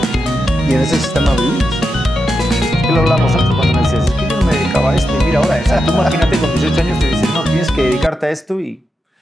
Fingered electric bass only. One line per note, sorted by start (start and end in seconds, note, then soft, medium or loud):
0.14 0.23 B2 medium
0.24 0.33 B2 loud
0.36 0.45 B1 medium
0.48 0.82 D#2 medium
0.92 1.01 D#2 medium
1.15 1.32 C#2 medium
1.94 2.03 B1 medium
2.05 2.14 A#1 medium
2.16 2.25 A#1 medium
2.28 2.62 A#1 medium
2.73 2.81 A#1 medium
2.96 3.04 G#1 medium
3.18 3.52 B1 medium
3.63 3.83 D#2 medium
3.85 4.05 C#2 medium
4.07 4.25 C#2 medium
4.41 4.67 F2 medium
4.75 5.01 C#2 medium
5.09 5.18 C#2 medium
5.31 5.57 C#2 medium
5.66 6.09 D#2 medium
6.22 6.48 A#1 medium
6.55 6.81 D#2 medium
6.89 6.98 D#2 medium
7.12 7.29 G#2 medium
7.45 7.54 D#2 medium
7.68 7.86 C#2 medium
8.02 8.06 F2 medium